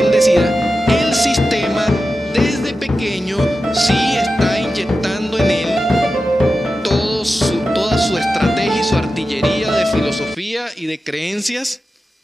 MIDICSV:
0, 0, Header, 1, 5, 480
1, 0, Start_track
1, 0, Key_signature, -1, "minor"
1, 0, Tempo, 503651
1, 826, Time_signature, 2, 2, 24, 8
1, 9860, End_track
2, 0, Start_track
2, 0, Title_t, "Fiddle"
2, 0, Program_c, 0, 110
2, 0, Note_on_c, 0, 72, 80
2, 104, Note_off_c, 0, 72, 0
2, 116, Note_on_c, 0, 74, 85
2, 360, Note_on_c, 0, 77, 93
2, 375, Note_off_c, 0, 74, 0
2, 826, Note_on_c, 0, 76, 96
2, 840, Note_off_c, 0, 77, 0
2, 1066, Note_off_c, 0, 76, 0
2, 1071, Note_on_c, 0, 77, 94
2, 1550, Note_on_c, 0, 76, 86
2, 1565, Note_off_c, 0, 77, 0
2, 1668, Note_off_c, 0, 76, 0
2, 1674, Note_on_c, 0, 76, 81
2, 1782, Note_off_c, 0, 76, 0
2, 1792, Note_on_c, 0, 74, 79
2, 2471, Note_off_c, 0, 74, 0
2, 3228, Note_on_c, 0, 74, 76
2, 3450, Note_off_c, 0, 74, 0
2, 3472, Note_on_c, 0, 76, 81
2, 3581, Note_off_c, 0, 76, 0
2, 3591, Note_on_c, 0, 77, 84
2, 3709, Note_on_c, 0, 79, 98
2, 3723, Note_off_c, 0, 77, 0
2, 3947, Note_off_c, 0, 79, 0
2, 3956, Note_on_c, 0, 77, 84
2, 4066, Note_on_c, 0, 79, 86
2, 4080, Note_off_c, 0, 77, 0
2, 4183, Note_off_c, 0, 79, 0
2, 4189, Note_on_c, 0, 76, 83
2, 4410, Note_off_c, 0, 76, 0
2, 4423, Note_on_c, 0, 74, 62
2, 4647, Note_off_c, 0, 74, 0
2, 5139, Note_on_c, 0, 74, 90
2, 5365, Note_off_c, 0, 74, 0
2, 5388, Note_on_c, 0, 76, 88
2, 5508, Note_on_c, 0, 77, 93
2, 5522, Note_off_c, 0, 76, 0
2, 5627, Note_off_c, 0, 77, 0
2, 5633, Note_on_c, 0, 77, 98
2, 5755, Note_on_c, 0, 74, 86
2, 5769, Note_off_c, 0, 77, 0
2, 5879, Note_on_c, 0, 72, 82
2, 5893, Note_off_c, 0, 74, 0
2, 6109, Note_off_c, 0, 72, 0
2, 6115, Note_on_c, 0, 74, 75
2, 6557, Note_off_c, 0, 74, 0
2, 7072, Note_on_c, 0, 74, 72
2, 7292, Note_off_c, 0, 74, 0
2, 7320, Note_on_c, 0, 76, 80
2, 7536, Note_off_c, 0, 76, 0
2, 7561, Note_on_c, 0, 77, 85
2, 7777, Note_off_c, 0, 77, 0
2, 7794, Note_on_c, 0, 79, 86
2, 8013, Note_off_c, 0, 79, 0
2, 8047, Note_on_c, 0, 77, 85
2, 8260, Note_off_c, 0, 77, 0
2, 8275, Note_on_c, 0, 81, 85
2, 8494, Note_off_c, 0, 81, 0
2, 8994, Note_on_c, 0, 74, 90
2, 9100, Note_off_c, 0, 74, 0
2, 9240, Note_on_c, 0, 76, 95
2, 9405, Note_off_c, 0, 76, 0
2, 9405, Note_on_c, 0, 76, 64
2, 9490, Note_on_c, 0, 74, 88
2, 9504, Note_off_c, 0, 76, 0
2, 9860, Note_off_c, 0, 74, 0
2, 9860, End_track
3, 0, Start_track
3, 0, Title_t, "Lute"
3, 0, Program_c, 1, 24
3, 0, Note_on_c, 1, 72, 68
3, 344, Note_on_c, 1, 77, 76
3, 357, Note_off_c, 1, 72, 0
3, 832, Note_off_c, 1, 77, 0
3, 836, Note_on_c, 1, 76, 83
3, 1061, Note_off_c, 1, 76, 0
3, 1065, Note_on_c, 1, 77, 80
3, 1547, Note_off_c, 1, 77, 0
3, 1551, Note_on_c, 1, 76, 69
3, 1653, Note_off_c, 1, 76, 0
3, 1665, Note_on_c, 1, 76, 74
3, 1788, Note_off_c, 1, 76, 0
3, 1792, Note_on_c, 1, 74, 68
3, 2471, Note_off_c, 1, 74, 0
3, 3230, Note_on_c, 1, 74, 64
3, 3468, Note_on_c, 1, 76, 74
3, 3475, Note_off_c, 1, 74, 0
3, 3585, Note_off_c, 1, 76, 0
3, 3588, Note_on_c, 1, 77, 75
3, 3709, Note_off_c, 1, 77, 0
3, 3713, Note_on_c, 1, 79, 81
3, 3951, Note_off_c, 1, 79, 0
3, 3955, Note_on_c, 1, 77, 70
3, 4066, Note_off_c, 1, 77, 0
3, 4069, Note_on_c, 1, 79, 70
3, 4188, Note_off_c, 1, 79, 0
3, 4192, Note_on_c, 1, 76, 61
3, 4635, Note_off_c, 1, 76, 0
3, 5142, Note_on_c, 1, 74, 73
3, 5494, Note_off_c, 1, 74, 0
3, 5498, Note_on_c, 1, 77, 82
3, 5613, Note_off_c, 1, 77, 0
3, 5625, Note_on_c, 1, 77, 80
3, 5735, Note_off_c, 1, 77, 0
3, 5739, Note_on_c, 1, 74, 68
3, 5853, Note_on_c, 1, 72, 63
3, 5866, Note_off_c, 1, 74, 0
3, 6099, Note_on_c, 1, 74, 69
3, 6107, Note_off_c, 1, 72, 0
3, 6340, Note_off_c, 1, 74, 0
3, 6344, Note_on_c, 1, 76, 59
3, 6568, Note_off_c, 1, 76, 0
3, 7066, Note_on_c, 1, 74, 65
3, 7296, Note_off_c, 1, 74, 0
3, 7299, Note_on_c, 1, 76, 70
3, 7540, Note_off_c, 1, 76, 0
3, 7544, Note_on_c, 1, 77, 80
3, 7774, Note_off_c, 1, 77, 0
3, 7777, Note_on_c, 1, 79, 74
3, 8017, Note_off_c, 1, 79, 0
3, 8021, Note_on_c, 1, 77, 74
3, 8266, Note_on_c, 1, 69, 56
3, 8270, Note_off_c, 1, 77, 0
3, 8489, Note_off_c, 1, 69, 0
3, 8984, Note_on_c, 1, 74, 75
3, 9207, Note_off_c, 1, 74, 0
3, 9228, Note_on_c, 1, 76, 79
3, 9461, Note_off_c, 1, 76, 0
3, 9465, Note_on_c, 1, 74, 74
3, 9860, Note_off_c, 1, 74, 0
3, 9860, End_track
4, 0, Start_track
4, 0, Title_t, "Hurdy-gurdy"
4, 0, Program_c, 2, 110
4, 0, Note_on_c, 2, 50, 71
4, 0, Note_on_c, 2, 57, 74
4, 2739, Note_off_c, 2, 57, 0
4, 2739, Note_on_c, 2, 57, 66
4, 2742, Note_off_c, 2, 50, 0
4, 2742, Note_on_c, 2, 50, 68
4, 6580, Note_off_c, 2, 50, 0
4, 6580, Note_on_c, 2, 50, 69
4, 6582, Note_off_c, 2, 57, 0
4, 6582, Note_on_c, 2, 57, 65
4, 9860, Note_off_c, 2, 50, 0
4, 9860, Note_off_c, 2, 57, 0
4, 9860, End_track
5, 0, Start_track
5, 0, Title_t, "Frame drum"
5, 348, Note_on_c, 9, 64, 89
5, 444, Note_off_c, 9, 64, 0
5, 591, Note_on_c, 9, 64, 70
5, 686, Note_off_c, 9, 64, 0
5, 833, Note_on_c, 9, 64, 95
5, 928, Note_off_c, 9, 64, 0
5, 1307, Note_on_c, 9, 64, 95
5, 1403, Note_off_c, 9, 64, 0
5, 1551, Note_on_c, 9, 64, 75
5, 1647, Note_off_c, 9, 64, 0
5, 1791, Note_on_c, 9, 64, 92
5, 1886, Note_off_c, 9, 64, 0
5, 2264, Note_on_c, 9, 64, 86
5, 2360, Note_off_c, 9, 64, 0
5, 2508, Note_on_c, 9, 64, 68
5, 2603, Note_off_c, 9, 64, 0
5, 2753, Note_on_c, 9, 64, 80
5, 2848, Note_off_c, 9, 64, 0
5, 2986, Note_on_c, 9, 64, 25
5, 3082, Note_off_c, 9, 64, 0
5, 3224, Note_on_c, 9, 64, 82
5, 3319, Note_off_c, 9, 64, 0
5, 3467, Note_on_c, 9, 64, 59
5, 3562, Note_off_c, 9, 64, 0
5, 3708, Note_on_c, 9, 64, 75
5, 3803, Note_off_c, 9, 64, 0
5, 3946, Note_on_c, 9, 64, 23
5, 4041, Note_off_c, 9, 64, 0
5, 4181, Note_on_c, 9, 64, 77
5, 4276, Note_off_c, 9, 64, 0
5, 4421, Note_on_c, 9, 64, 61
5, 4517, Note_off_c, 9, 64, 0
5, 4660, Note_on_c, 9, 64, 82
5, 4755, Note_off_c, 9, 64, 0
5, 4906, Note_on_c, 9, 64, 24
5, 5001, Note_off_c, 9, 64, 0
5, 5140, Note_on_c, 9, 64, 81
5, 5235, Note_off_c, 9, 64, 0
5, 5376, Note_on_c, 9, 64, 66
5, 5472, Note_off_c, 9, 64, 0
5, 5620, Note_on_c, 9, 64, 85
5, 5715, Note_off_c, 9, 64, 0
5, 6101, Note_on_c, 9, 64, 83
5, 6196, Note_off_c, 9, 64, 0
5, 6336, Note_on_c, 9, 64, 69
5, 6431, Note_off_c, 9, 64, 0
5, 6582, Note_on_c, 9, 64, 81
5, 6677, Note_off_c, 9, 64, 0
5, 6824, Note_on_c, 9, 64, 25
5, 6919, Note_off_c, 9, 64, 0
5, 7063, Note_on_c, 9, 64, 82
5, 7158, Note_off_c, 9, 64, 0
5, 7304, Note_on_c, 9, 64, 66
5, 7400, Note_off_c, 9, 64, 0
5, 7542, Note_on_c, 9, 64, 76
5, 7638, Note_off_c, 9, 64, 0
5, 7782, Note_on_c, 9, 64, 23
5, 7878, Note_off_c, 9, 64, 0
5, 8024, Note_on_c, 9, 64, 82
5, 8119, Note_off_c, 9, 64, 0
5, 8258, Note_on_c, 9, 64, 63
5, 8354, Note_off_c, 9, 64, 0
5, 8501, Note_on_c, 9, 64, 81
5, 8597, Note_off_c, 9, 64, 0
5, 8742, Note_on_c, 9, 64, 25
5, 8838, Note_off_c, 9, 64, 0
5, 8985, Note_on_c, 9, 64, 79
5, 9080, Note_off_c, 9, 64, 0
5, 9223, Note_on_c, 9, 64, 61
5, 9318, Note_off_c, 9, 64, 0
5, 9465, Note_on_c, 9, 64, 75
5, 9560, Note_off_c, 9, 64, 0
5, 9860, End_track
0, 0, End_of_file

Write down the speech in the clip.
él decida, el sistema desde pequeño sí está inyectando en él toda su estrategia y su artillería de filosofía y de creencias